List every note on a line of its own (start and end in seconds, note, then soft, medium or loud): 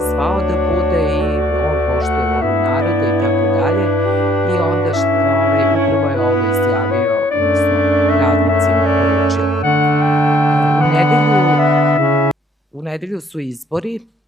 0.00 2.38 D2 soft
0.00 1.22 D4 soft
0.00 2.43 F#4 soft
0.00 0.38 B4 medium
0.37 1.23 C#5 soft
1.21 2.44 A3 soft
1.21 2.03 D5 medium
2.02 2.43 F#5 medium
2.42 7.01 G2 soft
2.42 3.65 B3 soft
2.42 3.63 E4 soft
2.42 2.83 E5 medium
2.82 3.21 D5 medium
3.22 3.63 C#5 medium
3.61 4.97 D4 soft
3.61 4.07 E4 soft
3.61 4.93 B4 medium
4.05 4.51 G4 soft
4.49 4.94 F#4 soft
4.93 6.14 C#4 soft
4.93 5.98 E4 soft
4.93 5.77 E5 medium
5.75 6.16 C#5 medium
6.14 7.03 B3 soft
6.14 7.02 E4 medium
6.14 6.93 B4 medium
6.91 7.30 C#5 medium
7.31 9.66 F#2 medium
7.31 8.45 A3 soft
7.31 8.51 D4 soft
7.31 8.11 D5 medium
8.10 8.48 E5 medium
8.49 9.62 A3 soft
8.49 9.63 C#4 medium
8.49 8.88 E5 medium
8.86 9.37 D5 medium
9.63 11.97 D3 medium
9.63 10.83 A3 soft
9.63 10.78 D4 medium
9.63 10.03 F#5 medium
10.02 10.83 G5 medium
10.81 11.98 B3 medium
10.81 11.99 D4 medium
10.81 11.60 F#5 medium
11.59 12.31 E5 medium
11.97 12.31 C#3 medium
11.97 12.31 C#4 soft
11.97 12.31 E4 medium